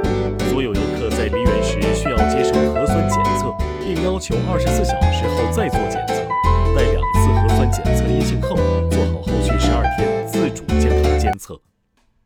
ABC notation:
X:1
M:4/4
L:1/16
Q:"Swing" 1/4=169
K:G
V:1 name="Harp"
F8 z6 B2 | c2 ^c2 d2 e2 f2 A2 =c2 e2 | f2 b2 z12 | z2 c2 =f2 g2 ^g2 B2 d2 ^f2 |
g2 f2 g2 b2 c'6 b2 | a2 g2 f2 =f2 ^d6 c2 | B8 z2 e2 =f2 g2 | z8 z2 d2 =f2 ^f2 |]
V:2 name="Steel-string acoustic guitar"
[D,F,B,DG]2 z2 [D,F,B,DG] z3 [D,F,B,DG]2 [B,DG]2 [D,F,B,DG] z3 | [E,G,CEA]2 z2 [E,G,CEA] z3 [D,A,CFA]2 [CFA]2 [D,A,CFA] z3 | [D,F,B,DG]2 z2 [D,F,B,DG] z3 [D,F,B,DG]2 [B,DG]2 [D,F,B,DG] z3 | [B,,=F,A,DA]2 z2 [B,,F,A,DA] z3 [E,B,D^G]2 [B,DG]2 [E,B,DG] z3 |
[E,G,CEA]2 z2 [E,G,CEA] z3 [E,G,CEA]2 [CEA]2 [E,G,CEA] z3 | [C,E,A,EF]2 z2 [C,E,A,EF] z3 [B,,F,A,^DF]2 [A,DF]2 [B,,F,A,DF] z3 | [E,B,DG]2 z2 [E,B,DG] z3 [E,B,DG]2 [B,DG]2 [E,B,DG] z3 | [E,G,CEA]2 z2 [E,G,CEA] z3 [D,A,CFA]2 [CFA]2 [D,A,CFA] z3 |]
V:3 name="Steel-string acoustic guitar"
[D,F,B,DG]2 z2 [D,F,B,DG] z3 [D,F,B,DG]2 z2 [D,F,B,DG] z3 | [E,G,CEA]2 z2 [E,G,CEA] z3 [D,A,CFA]2 z2 [D,A,CFA] z3 | z16 | z16 |
z16 | z16 | [E,G,DEB]2 z2 [E,G,DEB] z3 [E,G,DEB]2 z2 [E,G,DEB] z3 | [E,G,CEA]2 z2 [E,G,CEA] z3 [D,A,CFA]2 z2 [D,A,CFA] z3 |]
V:4 name="Upright bass" clef=bass
G,,,8 D,,8 | A,,,8 D,,8 | G,,,8 D,,8 | B,,,8 E,,8 |
A,,,8 E,,,8 | F,,,8 B,,,8 | E,,8 B,,,8 | A,,,8 D,,8 |]